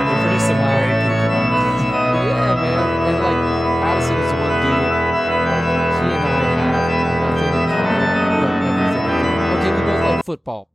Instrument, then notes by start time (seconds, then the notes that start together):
pipe organ
0.05 A1 A2 E5
0.26 C#5
0.47 E5
0.67 A3 C#5
0.88 E5
1.09 C#5
1.29 B1 B2 E5
1.51 B4
1.71 E5
1.92 B1 B2 D#5
2.12 C#5
2.34 D#5
2.56 E1 E2 E5
2.77 B4
2.98 E5
3.20 B3 B4
3.42 E5
3.63 B4
3.84 B2 E5
4.06 B4
4.27 E5
4.48 B3 B4
4.70 E5
4.91 B4
5.13 E1 E2 E5
5.29 B3 B4
5.45 G5
5.62 B3 E5
5.76 B4
5.92 B2
6.09 G5
6.24 B3 E5
6.40 B2 B4
6.55 B2 B3
6.72 G5
6.88 B3 E5
7.04 B4
7.19 B2
7.35 G5
7.51 B3 E5
7.67 F#1 F#2 D#5
7.83 A3 A4
7.98 A5
8.13 A3 D#5
8.29 D#4 A4
8.45 F#3
8.61 A5
8.76 A3 D#5
8.91 E1 E2 E5
9.07 B3 G4
9.23 B5
9.39 B3 E5
9.55 G4
9.71 B2
9.86 B5
10.01 B3 E5
10.17 C2 C3 E5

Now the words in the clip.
It produced some um, great people. yeah, man. And like Addison is the one dude. Like he and I have nothing in common, but everything in common. Okay, we both like football.